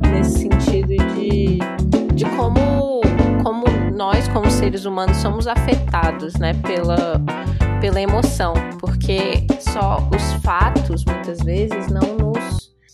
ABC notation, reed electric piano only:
X:1
M:4/4
L:1/16
Q:1/4=95
K:Dmix
V:1 name="Reed electric piano"
[B,D] [A,CEF]3 z2 [A,CEF]3 z3 [A,CEF]3 z | [A,B,D=F]2 z [A,B,DF] [A,B,DF]2 z [A,B,DF]2 z3 [A,B,DFB]2 z2 | z16 | z16 |
z16 |]